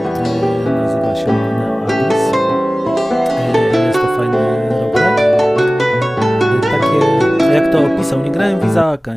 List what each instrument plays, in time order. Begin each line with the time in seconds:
Already playing: steel-string acoustic guitar E3 G3, resonator guitar played with a steel bar C#5
0.04 steel-string acoustic guitar E2 B3
0.25 steel-string acoustic guitar C#4
0.43 steel-string acoustic guitar G4
0.66 steel-string acoustic guitar E3 C#4
1.03 steel-string acoustic guitar G4
1.27 steel-string acoustic guitar A2 E3 G3 C#4 G4
1.87 steel-string acoustic guitar E3 C#4, resonator guitar played with a steel bar G4
2.10 resonator guitar played with a steel bar A4
2.26 steel-string acoustic guitar G3
2.33 resonator guitar played with a steel bar C5
2.49 steel-string acoustic guitar E2 C#4
2.86 steel-string acoustic guitar E4
2.97 steel-string acoustic guitar G4
3.10 steel-string acoustic guitar E3 B3
3.30 steel-string acoustic guitar C#4
3.49 steel-string acoustic guitar G4
3.54 resonator guitar played with a steel bar A4
3.70 steel-string acoustic guitar D3 C4, resonator guitar played with a steel bar E4
3.94 resonator guitar played with a steel bar F#4
4.33 steel-string acoustic guitar A3 C4
4.70 steel-string acoustic guitar C4
4.93 steel-string acoustic guitar A2 F#4, resonator guitar played with a steel bar B4
5.17 resonator guitar played with a steel bar D5
5.33 steel-string acoustic guitar F#4
5.39 resonator guitar played with a steel bar A4
5.56 steel-string acoustic guitar C3, resonator guitar played with a steel bar F#4
5.80 resonator guitar played with a steel bar B4
5.93 steel-string acoustic guitar B2
6.02 resonator guitar played with a steel bar C#5
6.17 steel-string acoustic guitar A2 G3
6.22 resonator guitar played with a steel bar A4
6.41 resonator guitar played with a steel bar F#4
6.63 resonator guitar played with a steel bar B4
6.79 steel-string acoustic guitar E3 C#4, resonator guitar played with a steel bar C#5
7.01 resonator guitar played with a steel bar A4
7.17 steel-string acoustic guitar G3, resonator guitar played with a steel bar F#4
7.39 steel-string acoustic guitar E2 C#4, resonator guitar played with a steel bar E4
7.77 steel-string acoustic guitar C#4
7.98 steel-string acoustic guitar E3 C#4
8.39 steel-string acoustic guitar G4
8.61 steel-string acoustic guitar A2 G3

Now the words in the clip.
Yy, nazywa się ona Neo Abyss. Yy, jest to fajny roguelike. Y, takie, jak to opisał, nie grałem w Izaaka